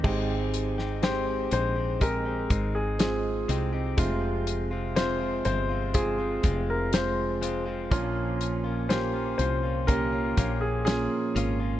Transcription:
<<
  \new Staff \with { instrumentName = "Grand piano" } { \time 4/4 \key aes \major \tempo 4 = 61 r4 c''8 c''8 bes'8. aes'16 aes'8. r16 | r4 c''8 c''8 aes'8. bes'16 c''8. r16 | r4 c''8 c''8 bes'8. aes'16 aes'8. r16 | }
  \new Staff \with { instrumentName = "Clean electric guitar" } { \time 4/4 \key aes \major <aes c' ees' g'>8. <c' ees' g'>16 <aes c' ees' g'>16 <c' ees' g'>16 <aes c' ees' g'>16 <c' ees' g'>16 <aes c' ees' g'>16 <c' ees' g'>16 <aes c' ees'>4 <aes c' ees' g'>16 <c' ees' g'>16 | <f, c f aes c' f'>8. <f aes c' f'>16 <f, c f aes c' f'>16 <f aes c' f'>16 <f aes c' f'>16 <f aes c' f'>16 <f, c f aes c' f'>16 <f aes c' f'>16 <f aes c' f'>4 <f aes c' f'>16 <f aes c' f'>16 | <bes, f bes des' f'>8. <bes des' f'>16 <bes, f bes des' f'>16 <bes des' f'>16 <f bes des' f'>16 <bes des' f'>16 <bes, f bes des' f'>16 <bes des' f'>16 <f bes des' f'>4 <f bes des' f'>16 <bes des' f'>16 | }
  \new Staff \with { instrumentName = "Upright piano" } { \time 4/4 \key aes \major <aes c' g'>4 <aes c' g'>4 <aes c' aes'>4 <aes c' f'>4 | <aes c' f'>4 <aes c' f'>4 <aes c' f'>4 <aes c' f'>4 | <bes des' f'>4 <bes des' g'>4 <bes des' g'>4 <bes des' f'>4 | }
  \new Staff \with { instrumentName = "Upright piano" } { \clef bass \time 4/4 \key aes \major <aes, ees>4. r2 r8 | c4. r2 r8 | <bes, f>4. r2 r8 | }
  \new Staff \with { instrumentName = "Fretless electric bass" } { \clef bass \time 4/4 \key aes \major aes,,4. bes,,4 aes,,4 c,8 | f,,4. g,,4 f,,4. | bes,,4. c,4 bes,,8. r16 aes,,8 | }
  \new DrumStaff \with { instrumentName = "Drums" } \drummode { \time 4/4 <cymc bd>8 hh16 sn16 <hh sn>8 hh8 <hh bd>8 <hh bd>8 <hh sn>8 hh8 | <hh bd>8 hh8 <hh sn>8 hh8 <hh bd>8 <hh bd>8 <hh sn>8 hh8 | <hh bd>8 hh8 <hh sn>8 hh8 <hh bd>8 <hh bd>8 <hh sn>8 hh8 | }
>>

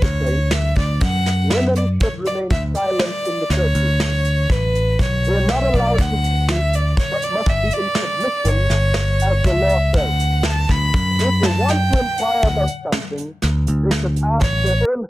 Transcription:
<<
  \new Staff \with { instrumentName = "Violin" } { \time 5/4 \key d \major \tempo 4 = 121 cis''4 e''8 d''8 fis''4 e''8 d''8 cis''8 d''8 | e''8 d''4. cis''2 b'4 | cis''4 e''8 d''8 fis''4 e''8 d''8 cis''8 d''8 | e''8 d''4. cis''2 e''4 |
fis''4 a''8 b''4. a''8 g''4 fis''8~ | fis''8 r2. r8 cis''4 | }
  \new Staff \with { instrumentName = "Picked electric bass" } { \clef bass \time 5/4 \key d \major d,4. d,8 fis,2 r4 | d,8 r4. d,8 d,4. a,,4 | b,,4. b,,8 d,2 r4 | g,,8 r4. g,,8 g,,4. cis,4 |
d,4. d,8 fis,2 r4 | d,8 r4. d,8 d,4. a,,4 | }
  \new DrumStaff \with { instrumentName = "Drums" } \drummode { \time 5/4 <hh bd>8 hh8 <hh sn>8 <hh bd>8 <hh bd>8 <hh sn>8 <hh sn>8 hh8 <hh bd>8 hh8 | <hh bd>8 hh8 <hh sn>8 hh8 <hh sn>8 hh8 <hh sn>8 hh8 <hh bd>8 hh8 | <hh bd>8 hh8 <hh sn>8 <hh bd>8 <hh bd>8 hh8 <hh sn>8 hh8 <hh bd>8 hh8 | <hh bd>8 hh8 <hh sn>8 hh8 hh8 <hh sn>8 <hh sn>8 hh8 <hh bd>8 hh8 |
<hh bd>8 hh8 <hh sn>8 <hh bd sn>8 <hh bd>8 <hh sn>8 <hh sn>8 <hh sn>8 <hh bd>8 hh8 | <hh bd>8 hh8 <hh sn>8 hh8 <hh sn>8 hh8 <hh sn>8 hh8 <hh bd sn>8 hh8 | }
>>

